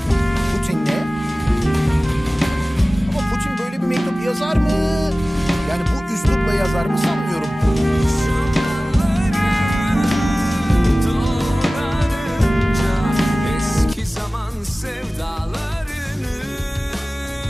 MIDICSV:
0, 0, Header, 1, 6, 480
1, 0, Start_track
1, 0, Tempo, 769231
1, 57, Time_signature, 4, 2, 24, 8
1, 8695, End_track
2, 0, Start_track
2, 0, Title_t, "String machine"
2, 0, Program_c, 0, 50
2, 3903, Note_on_c, 0, 56, 74
2, 3903, Note_on_c, 0, 75, 69
2, 3903, Note_on_c, 0, 79, 69
2, 3904, Note_on_c, 0, 82, 78
2, 4851, Note_off_c, 0, 56, 0
2, 4851, Note_off_c, 0, 82, 0
2, 4865, Note_on_c, 0, 70, 72
2, 4865, Note_on_c, 0, 84, 80
2, 5563, Note_off_c, 0, 75, 0
2, 5574, Note_off_c, 0, 70, 0
2, 5574, Note_off_c, 0, 84, 0
2, 5579, Note_on_c, 0, 77, 70
2, 5580, Note_on_c, 0, 57, 75
2, 5580, Note_on_c, 0, 83, 85
2, 6755, Note_off_c, 0, 79, 0
2, 6766, Note_off_c, 0, 77, 0
2, 6767, Note_off_c, 0, 57, 0
2, 6767, Note_off_c, 0, 83, 0
2, 6776, Note_on_c, 0, 84, 84
2, 6777, Note_on_c, 0, 76, 69
2, 6778, Note_on_c, 0, 70, 76
2, 6778, Note_on_c, 0, 74, 65
2, 7727, Note_off_c, 0, 84, 0
2, 7728, Note_off_c, 0, 70, 0
2, 7728, Note_off_c, 0, 74, 0
2, 7728, Note_off_c, 0, 76, 0
2, 7735, Note_on_c, 0, 56, 74
2, 7735, Note_on_c, 0, 82, 85
2, 7736, Note_on_c, 0, 79, 69
2, 7737, Note_on_c, 0, 75, 69
2, 8687, Note_off_c, 0, 56, 0
2, 8687, Note_off_c, 0, 82, 0
2, 8695, Note_off_c, 0, 75, 0
2, 8695, Note_off_c, 0, 79, 0
2, 8695, End_track
3, 0, Start_track
3, 0, Title_t, "Muted trumpet"
3, 0, Program_c, 1, 59
3, 0, Note_on_c, 1, 64, 71
3, 70, Note_on_c, 1, 65, 92
3, 79, Note_off_c, 1, 64, 0
3, 427, Note_off_c, 1, 65, 0
3, 454, Note_on_c, 1, 68, 83
3, 1029, Note_on_c, 1, 67, 88
3, 1038, Note_off_c, 1, 68, 0
3, 1155, Note_off_c, 1, 67, 0
3, 1174, Note_on_c, 1, 70, 77
3, 1254, Note_off_c, 1, 70, 0
3, 1272, Note_on_c, 1, 72, 73
3, 1482, Note_off_c, 1, 72, 0
3, 1509, Note_on_c, 1, 72, 79
3, 1720, Note_off_c, 1, 72, 0
3, 1989, Note_on_c, 1, 68, 97
3, 2346, Note_off_c, 1, 68, 0
3, 2378, Note_on_c, 1, 67, 77
3, 3160, Note_off_c, 1, 67, 0
3, 3189, Note_on_c, 1, 65, 77
3, 3878, Note_off_c, 1, 65, 0
3, 3910, Note_on_c, 1, 65, 93
3, 4267, Note_off_c, 1, 65, 0
3, 4295, Note_on_c, 1, 68, 83
3, 4838, Note_off_c, 1, 68, 0
3, 4871, Note_on_c, 1, 67, 87
3, 4996, Note_off_c, 1, 67, 0
3, 5016, Note_on_c, 1, 70, 74
3, 5095, Note_off_c, 1, 70, 0
3, 5109, Note_on_c, 1, 72, 80
3, 5320, Note_off_c, 1, 72, 0
3, 5346, Note_on_c, 1, 72, 79
3, 5558, Note_off_c, 1, 72, 0
3, 5824, Note_on_c, 1, 68, 111
3, 6184, Note_off_c, 1, 68, 0
3, 6212, Note_on_c, 1, 67, 83
3, 6997, Note_off_c, 1, 67, 0
3, 7025, Note_on_c, 1, 64, 79
3, 7716, Note_off_c, 1, 64, 0
3, 7745, Note_on_c, 1, 65, 101
3, 8104, Note_off_c, 1, 65, 0
3, 8129, Note_on_c, 1, 68, 87
3, 8676, Note_off_c, 1, 68, 0
3, 8695, End_track
4, 0, Start_track
4, 0, Title_t, "Tine electric piano"
4, 0, Program_c, 2, 4
4, 0, Control_c, 2, 64, 127
4, 0, Note_on_c, 2, 50, 80
4, 0, Note_on_c, 2, 58, 79
4, 0, Note_on_c, 2, 60, 82
4, 0, Note_on_c, 2, 64, 96
4, 37, Note_on_c, 2, 51, 78
4, 46, Note_on_c, 2, 56, 69
4, 55, Note_off_c, 2, 58, 0
4, 55, Note_on_c, 2, 58, 70
4, 65, Note_on_c, 2, 67, 83
4, 66, Note_off_c, 2, 60, 0
4, 66, Control_c, 2, 64, 0
4, 68, Note_off_c, 2, 50, 0
4, 72, Note_off_c, 2, 64, 0
4, 162, Control_c, 2, 64, 127
4, 295, Note_off_c, 2, 51, 0
4, 300, Note_off_c, 2, 56, 0
4, 304, Note_off_c, 2, 58, 0
4, 309, Note_off_c, 2, 67, 0
4, 432, Note_on_c, 2, 51, 62
4, 440, Note_on_c, 2, 56, 60
4, 452, Note_on_c, 2, 58, 67
4, 460, Note_on_c, 2, 63, 71
4, 747, Note_off_c, 2, 51, 0
4, 751, Note_off_c, 2, 56, 0
4, 757, Note_off_c, 2, 58, 0
4, 761, Note_off_c, 2, 63, 0
4, 908, Note_on_c, 2, 51, 70
4, 918, Note_on_c, 2, 56, 60
4, 926, Note_on_c, 2, 58, 68
4, 938, Note_on_c, 2, 65, 73
4, 1005, Note_off_c, 2, 51, 0
4, 1013, Note_on_c, 2, 51, 71
4, 1015, Note_off_c, 2, 56, 0
4, 1016, Note_off_c, 2, 58, 0
4, 1023, Note_on_c, 2, 58, 63
4, 1025, Note_off_c, 2, 65, 0
4, 1026, Control_c, 2, 64, 0
4, 1032, Note_on_c, 2, 60, 69
4, 1041, Note_on_c, 2, 67, 75
4, 1146, Control_c, 2, 64, 127
4, 1612, Note_off_c, 2, 51, 0
4, 1617, Note_off_c, 2, 58, 0
4, 1621, Note_off_c, 2, 60, 0
4, 1626, Note_off_c, 2, 67, 0
4, 1730, Note_on_c, 2, 53, 75
4, 1739, Note_on_c, 2, 57, 61
4, 1745, Control_c, 2, 64, 0
4, 1749, Note_on_c, 2, 59, 63
4, 1760, Note_on_c, 2, 55, 84
4, 1860, Control_c, 2, 64, 127
4, 2214, Note_off_c, 2, 53, 0
4, 2218, Note_off_c, 2, 57, 0
4, 2223, Note_off_c, 2, 59, 0
4, 2229, Note_off_c, 2, 55, 0
4, 2357, Note_on_c, 2, 53, 63
4, 2366, Note_on_c, 2, 57, 66
4, 2377, Note_on_c, 2, 59, 59
4, 2387, Note_on_c, 2, 65, 71
4, 2670, Note_off_c, 2, 53, 0
4, 2674, Note_off_c, 2, 57, 0
4, 2680, Note_off_c, 2, 59, 0
4, 2685, Note_off_c, 2, 65, 0
4, 2828, Note_on_c, 2, 53, 73
4, 2838, Note_on_c, 2, 57, 62
4, 2847, Note_on_c, 2, 59, 62
4, 2855, Note_on_c, 2, 62, 79
4, 2912, Note_off_c, 2, 53, 0
4, 2919, Note_on_c, 2, 53, 81
4, 2929, Note_on_c, 2, 56, 79
4, 2935, Note_off_c, 2, 57, 0
4, 2939, Note_off_c, 2, 59, 0
4, 2939, Note_on_c, 2, 63, 76
4, 2943, Note_off_c, 2, 62, 0
4, 2946, Control_c, 2, 64, 0
4, 2948, Note_on_c, 2, 67, 94
4, 3052, Control_c, 2, 64, 127
4, 3707, Note_off_c, 2, 53, 0
4, 3711, Note_off_c, 2, 56, 0
4, 3716, Note_off_c, 2, 63, 0
4, 3721, Note_off_c, 2, 67, 0
4, 3892, Note_on_c, 2, 51, 83
4, 3901, Note_on_c, 2, 56, 72
4, 3906, Control_c, 2, 64, 0
4, 3911, Note_on_c, 2, 58, 65
4, 3921, Note_on_c, 2, 67, 89
4, 4016, Control_c, 2, 64, 127
4, 4143, Note_off_c, 2, 51, 0
4, 4147, Note_off_c, 2, 56, 0
4, 4152, Note_off_c, 2, 58, 0
4, 4157, Note_off_c, 2, 67, 0
4, 4278, Note_on_c, 2, 51, 74
4, 4286, Note_on_c, 2, 56, 57
4, 4296, Note_on_c, 2, 58, 63
4, 4306, Note_on_c, 2, 79, 73
4, 4590, Note_off_c, 2, 51, 0
4, 4594, Note_off_c, 2, 56, 0
4, 4599, Note_off_c, 2, 58, 0
4, 4604, Note_off_c, 2, 79, 0
4, 4755, Note_on_c, 2, 51, 76
4, 4765, Note_on_c, 2, 56, 71
4, 4774, Note_on_c, 2, 58, 71
4, 4783, Note_on_c, 2, 67, 81
4, 4838, Note_off_c, 2, 51, 0
4, 4846, Note_on_c, 2, 51, 72
4, 4848, Note_off_c, 2, 58, 0
4, 4855, Note_on_c, 2, 58, 75
4, 4858, Note_off_c, 2, 56, 0
4, 4864, Note_on_c, 2, 60, 65
4, 4865, Control_c, 2, 64, 0
4, 4866, Note_off_c, 2, 67, 0
4, 4873, Note_on_c, 2, 67, 80
4, 4974, Control_c, 2, 64, 127
4, 5448, Note_off_c, 2, 51, 0
4, 5453, Note_off_c, 2, 58, 0
4, 5457, Note_off_c, 2, 60, 0
4, 5462, Note_off_c, 2, 67, 0
4, 5570, Note_on_c, 2, 53, 73
4, 5583, Note_on_c, 2, 57, 68
4, 5585, Control_c, 2, 64, 0
4, 5592, Note_on_c, 2, 59, 69
4, 5601, Note_on_c, 2, 55, 86
4, 5681, Control_c, 2, 64, 127
4, 6054, Note_off_c, 2, 53, 0
4, 6060, Note_off_c, 2, 57, 0
4, 6065, Note_off_c, 2, 59, 0
4, 6069, Note_off_c, 2, 55, 0
4, 6180, Note_on_c, 2, 53, 71
4, 6191, Note_on_c, 2, 57, 69
4, 6199, Note_on_c, 2, 59, 64
4, 6210, Note_on_c, 2, 62, 77
4, 6501, Note_off_c, 2, 53, 0
4, 6507, Note_off_c, 2, 57, 0
4, 6511, Note_off_c, 2, 59, 0
4, 6516, Note_off_c, 2, 62, 0
4, 6677, Note_on_c, 2, 53, 82
4, 6688, Note_on_c, 2, 57, 65
4, 6697, Note_on_c, 2, 59, 70
4, 6708, Note_on_c, 2, 65, 86
4, 6769, Note_on_c, 2, 50, 91
4, 6774, Note_off_c, 2, 53, 0
4, 6777, Note_on_c, 2, 58, 82
4, 6780, Note_off_c, 2, 57, 0
4, 6784, Note_off_c, 2, 59, 0
4, 6787, Control_c, 2, 64, 0
4, 6787, Note_on_c, 2, 60, 82
4, 6790, Note_off_c, 2, 65, 0
4, 6797, Note_on_c, 2, 64, 94
4, 6886, Control_c, 2, 64, 127
4, 7551, Note_off_c, 2, 50, 0
4, 7555, Note_off_c, 2, 58, 0
4, 7561, Note_off_c, 2, 60, 0
4, 7566, Note_off_c, 2, 64, 0
4, 7726, Note_on_c, 2, 51, 77
4, 7736, Note_on_c, 2, 56, 65
4, 7744, Control_c, 2, 64, 0
4, 7745, Note_on_c, 2, 58, 75
4, 7757, Note_on_c, 2, 67, 85
4, 7861, Control_c, 2, 64, 127
4, 7980, Note_off_c, 2, 51, 0
4, 7985, Note_off_c, 2, 56, 0
4, 7989, Note_off_c, 2, 58, 0
4, 7995, Note_off_c, 2, 67, 0
4, 8113, Note_on_c, 2, 51, 72
4, 8123, Note_on_c, 2, 56, 67
4, 8133, Note_on_c, 2, 58, 62
4, 8143, Note_on_c, 2, 60, 76
4, 8428, Note_off_c, 2, 51, 0
4, 8433, Note_off_c, 2, 56, 0
4, 8438, Note_off_c, 2, 58, 0
4, 8443, Note_off_c, 2, 60, 0
4, 8580, Note_on_c, 2, 51, 79
4, 8590, Note_on_c, 2, 56, 66
4, 8599, Note_on_c, 2, 58, 74
4, 8609, Note_on_c, 2, 63, 84
4, 8682, Note_off_c, 2, 51, 0
4, 8691, Note_off_c, 2, 56, 0
4, 8691, Note_off_c, 2, 58, 0
4, 8695, Note_off_c, 2, 63, 0
4, 8695, End_track
5, 0, Start_track
5, 0, Title_t, "Fingered electric bass"
5, 0, Program_c, 3, 33
5, 61, Note_on_c, 3, 29, 96
5, 405, Note_off_c, 3, 29, 0
5, 922, Note_on_c, 3, 32, 85
5, 1007, Note_off_c, 3, 32, 0
5, 1023, Note_on_c, 3, 39, 98
5, 1266, Note_on_c, 3, 34, 83
5, 1275, Note_off_c, 3, 39, 0
5, 1477, Note_off_c, 3, 34, 0
5, 1741, Note_on_c, 3, 31, 91
5, 2170, Note_off_c, 3, 31, 0
5, 2843, Note_on_c, 3, 33, 84
5, 2927, Note_off_c, 3, 33, 0
5, 2944, Note_on_c, 3, 29, 86
5, 3287, Note_off_c, 3, 29, 0
5, 3330, Note_on_c, 3, 29, 85
5, 3411, Note_off_c, 3, 29, 0
5, 3902, Note_on_c, 3, 29, 104
5, 4246, Note_off_c, 3, 29, 0
5, 4759, Note_on_c, 3, 32, 88
5, 4846, Note_off_c, 3, 32, 0
5, 4862, Note_on_c, 3, 39, 96
5, 5075, Note_off_c, 3, 39, 0
5, 5102, Note_on_c, 3, 34, 86
5, 5315, Note_off_c, 3, 34, 0
5, 5579, Note_on_c, 3, 31, 96
5, 6009, Note_off_c, 3, 31, 0
5, 6678, Note_on_c, 3, 33, 91
5, 6765, Note_off_c, 3, 33, 0
5, 6781, Note_on_c, 3, 31, 98
5, 7125, Note_off_c, 3, 31, 0
5, 7168, Note_on_c, 3, 31, 92
5, 7250, Note_off_c, 3, 31, 0
5, 7740, Note_on_c, 3, 29, 107
5, 8085, Note_off_c, 3, 29, 0
5, 8600, Note_on_c, 3, 32, 89
5, 8686, Note_off_c, 3, 32, 0
5, 8695, End_track
6, 0, Start_track
6, 0, Title_t, "Drums"
6, 58, Note_on_c, 9, 36, 94
6, 67, Note_on_c, 9, 42, 77
6, 120, Note_off_c, 9, 36, 0
6, 130, Note_off_c, 9, 42, 0
6, 309, Note_on_c, 9, 42, 63
6, 371, Note_off_c, 9, 42, 0
6, 536, Note_on_c, 9, 42, 77
6, 554, Note_on_c, 9, 38, 102
6, 598, Note_off_c, 9, 42, 0
6, 616, Note_off_c, 9, 38, 0
6, 805, Note_on_c, 9, 42, 60
6, 868, Note_off_c, 9, 42, 0
6, 919, Note_on_c, 9, 36, 90
6, 982, Note_off_c, 9, 36, 0
6, 1008, Note_on_c, 9, 42, 82
6, 1071, Note_off_c, 9, 42, 0
6, 1170, Note_on_c, 9, 36, 85
6, 1232, Note_off_c, 9, 36, 0
6, 1269, Note_on_c, 9, 42, 51
6, 1331, Note_off_c, 9, 42, 0
6, 1489, Note_on_c, 9, 42, 82
6, 1507, Note_on_c, 9, 38, 113
6, 1552, Note_off_c, 9, 42, 0
6, 1569, Note_off_c, 9, 38, 0
6, 1739, Note_on_c, 9, 36, 101
6, 1742, Note_on_c, 9, 42, 66
6, 1802, Note_off_c, 9, 36, 0
6, 1805, Note_off_c, 9, 42, 0
6, 1990, Note_on_c, 9, 42, 78
6, 2052, Note_off_c, 9, 42, 0
6, 2230, Note_on_c, 9, 42, 66
6, 2293, Note_off_c, 9, 42, 0
6, 2457, Note_on_c, 9, 42, 76
6, 2475, Note_on_c, 9, 38, 98
6, 2519, Note_off_c, 9, 42, 0
6, 2537, Note_off_c, 9, 38, 0
6, 2724, Note_on_c, 9, 42, 58
6, 2786, Note_off_c, 9, 42, 0
6, 2839, Note_on_c, 9, 36, 94
6, 2902, Note_off_c, 9, 36, 0
6, 2929, Note_on_c, 9, 42, 78
6, 2991, Note_off_c, 9, 42, 0
6, 3191, Note_on_c, 9, 42, 52
6, 3254, Note_off_c, 9, 42, 0
6, 3340, Note_on_c, 9, 38, 31
6, 3402, Note_off_c, 9, 38, 0
6, 3409, Note_on_c, 9, 42, 75
6, 3426, Note_on_c, 9, 38, 110
6, 3471, Note_off_c, 9, 42, 0
6, 3489, Note_off_c, 9, 38, 0
6, 3658, Note_on_c, 9, 36, 84
6, 3661, Note_on_c, 9, 42, 66
6, 3720, Note_off_c, 9, 36, 0
6, 3723, Note_off_c, 9, 42, 0
6, 3899, Note_on_c, 9, 36, 103
6, 3909, Note_on_c, 9, 42, 84
6, 3961, Note_off_c, 9, 36, 0
6, 3971, Note_off_c, 9, 42, 0
6, 4149, Note_on_c, 9, 42, 68
6, 4211, Note_off_c, 9, 42, 0
6, 4374, Note_on_c, 9, 42, 83
6, 4392, Note_on_c, 9, 38, 109
6, 4437, Note_off_c, 9, 42, 0
6, 4455, Note_off_c, 9, 38, 0
6, 4642, Note_on_c, 9, 42, 64
6, 4704, Note_off_c, 9, 42, 0
6, 4757, Note_on_c, 9, 36, 95
6, 4820, Note_off_c, 9, 36, 0
6, 4845, Note_on_c, 9, 42, 84
6, 4907, Note_off_c, 9, 42, 0
6, 5008, Note_on_c, 9, 36, 89
6, 5070, Note_off_c, 9, 36, 0
6, 5106, Note_on_c, 9, 42, 58
6, 5169, Note_off_c, 9, 42, 0
6, 5324, Note_on_c, 9, 42, 81
6, 5342, Note_on_c, 9, 38, 120
6, 5387, Note_off_c, 9, 42, 0
6, 5404, Note_off_c, 9, 38, 0
6, 5576, Note_on_c, 9, 36, 101
6, 5577, Note_on_c, 9, 42, 72
6, 5638, Note_off_c, 9, 36, 0
6, 5639, Note_off_c, 9, 42, 0
6, 5824, Note_on_c, 9, 42, 84
6, 5886, Note_off_c, 9, 42, 0
6, 6067, Note_on_c, 9, 42, 64
6, 6130, Note_off_c, 9, 42, 0
6, 6293, Note_on_c, 9, 42, 77
6, 6311, Note_on_c, 9, 38, 112
6, 6355, Note_off_c, 9, 42, 0
6, 6373, Note_off_c, 9, 38, 0
6, 6560, Note_on_c, 9, 42, 62
6, 6623, Note_off_c, 9, 42, 0
6, 6676, Note_on_c, 9, 36, 103
6, 6739, Note_off_c, 9, 36, 0
6, 6767, Note_on_c, 9, 42, 87
6, 6780, Note_on_c, 9, 36, 96
6, 6829, Note_off_c, 9, 42, 0
6, 6842, Note_off_c, 9, 36, 0
6, 7027, Note_on_c, 9, 42, 54
6, 7090, Note_off_c, 9, 42, 0
6, 7246, Note_on_c, 9, 42, 81
6, 7264, Note_on_c, 9, 38, 119
6, 7308, Note_off_c, 9, 42, 0
6, 7326, Note_off_c, 9, 38, 0
6, 7496, Note_on_c, 9, 36, 88
6, 7500, Note_on_c, 9, 42, 68
6, 7558, Note_off_c, 9, 36, 0
6, 7562, Note_off_c, 9, 42, 0
6, 7737, Note_on_c, 9, 36, 112
6, 7746, Note_on_c, 9, 42, 85
6, 7800, Note_off_c, 9, 36, 0
6, 7808, Note_off_c, 9, 42, 0
6, 7987, Note_on_c, 9, 42, 66
6, 8049, Note_off_c, 9, 42, 0
6, 8214, Note_on_c, 9, 42, 84
6, 8231, Note_on_c, 9, 38, 111
6, 8276, Note_off_c, 9, 42, 0
6, 8294, Note_off_c, 9, 38, 0
6, 8483, Note_on_c, 9, 42, 64
6, 8545, Note_off_c, 9, 42, 0
6, 8597, Note_on_c, 9, 36, 99
6, 8660, Note_off_c, 9, 36, 0
6, 8695, End_track
0, 0, End_of_file